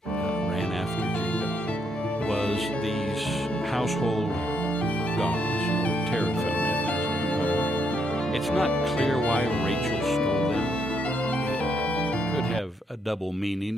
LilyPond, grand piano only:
\new Staff \with { instrumentName = "Grand piano" } { \clef bass \time 4/4 \key d \minor \tempo 4 = 115 \tuplet 3/2 { d,8 a8 f'8 a,8 a8 a,8 a8 a,8 f'8 a,8 a8 a,8 } | \tuplet 3/2 { cis,8 a8 e'8 cis8 a8 cis8 cis,8 a8 e'8 cis8 a8 cis8 } | \tuplet 3/2 { d,8 a8 d'8 a,8 a8 a,8 a8 a,8 d'8 a,8 a8 a,8 } | \tuplet 3/2 { f,8 a8 d'8 f8 a8 f8 f,8 a8 d'8 f8 a8 f8 } |
\key a \minor \tuplet 3/2 { d,8 b8 f'8 a,8 b8 a,8 d,8 b8 e'8 d8 b8 d8 } | \tuplet 3/2 { c,8 a8 e'8 c8 a8 c8 d,8 a8 d'8 a,8 a8 a,8 } | }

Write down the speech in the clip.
uh, ran after Jacob, was these household gods, or teraphim as they're known. It's not clear why Rachel stole them. It could have a double meaning.